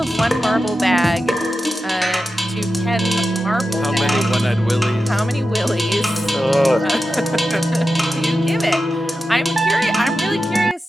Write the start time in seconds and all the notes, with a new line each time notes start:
Already playing: E1
0.03 struck metal
0.07 E4, open hi-hat, struck metal
0.11 struck metal
0.15 kick, struck metal
0.19 closed hi-hat, struck metal
0.23 struck metal
0.31 G#3, cross-stick, closed hi-hat
0.43 B3, closed hi-hat, struck metal
0.55 D#4
0.68 closed hi-hat
0.80 B3, closed hi-hat
0.92 G#3
0.98 closed hi-hat
1.04 E4, kick, open hi-hat
1.16 B3, closed hi-hat
1.28 G#3, cross-stick, closed hi-hat
1.37 closed hi-hat
1.41 E4, closed hi-hat
1.45 closed hi-hat
1.53 closed hi-hat
1.59 closed hi-hat
1.63 closed hi-hat
1.65 D#4, closed hi-hat, struck metal
1.67 closed hi-hat
1.71 closed hi-hat
1.75 F#3 E4, closed hi-hat
1.77 A2 B4, closed hi-hat
1.79 closed hi-hat
1.89 struck metal
2.02 struck metal
2.14 closed hi-hat, struck metal
2.26 closed hi-hat
2.38 closed hi-hat, struck metal
2.63 closed hi-hat
2.75 closed hi-hat
2.99 struck metal
3.05 struck metal
3.11 closed hi-hat, struck metal
3.17 struck metal
3.24 closed hi-hat
3.36 closed hi-hat
3.60 closed hi-hat
3.72 G#3, closed hi-hat
3.85 closed hi-hat
3.97 struck metal
4.09 closed hi-hat, struck metal
4.12 struck metal
4.15 struck metal
4.18 closed hi-hat, struck metal
4.21 struck metal
4.24 struck metal
4.27 struck metal
4.30 struck metal
4.33 struck metal
4.40 closed hi-hat
4.70 closed hi-hat
4.82 struck metal
5.06 closed hi-hat
5.19 closed hi-hat
5.31 closed hi-hat
5.55 closed hi-hat, struck metal
5.67 C#3 E3 D#4, closed hi-hat
5.80 closed hi-hat, struck metal
5.92 struck metal
6.04 closed hi-hat, struck metal
6.16 closed hi-hat
6.29 closed hi-hat, struck metal
6.53 closed hi-hat
6.65 closed hi-hat
6.90 struck metal
7.02 closed hi-hat
7.14 closed hi-hat
7.26 closed hi-hat
7.38 struck metal
7.51 closed hi-hat
7.63 E4, closed hi-hat
7.75 closed hi-hat
7.87 struck metal
7.95 struck metal
7.99 closed hi-hat, struck metal
8.03 struck metal
8.12 closed hi-hat
8.24 closed hi-hat, struck metal
8.48 closed hi-hat
8.60 closed hi-hat
8.72 struck metal
9.09 closed hi-hat
9.21 closed hi-hat
9.46 closed hi-hat, struck metal
9.56 A2 G#3 C#4 A5, closed hi-hat
9.70 G#4, closed hi-hat, struck metal
9.82 G#3, struck metal
9.94 A3, closed hi-hat, struck metal
10.07 C#4, closed hi-hat
10.19 closed hi-hat, struck metal
10.31 E4
10.43 closed hi-hat
10.54 G#3 A5, closed hi-hat
10.67 A3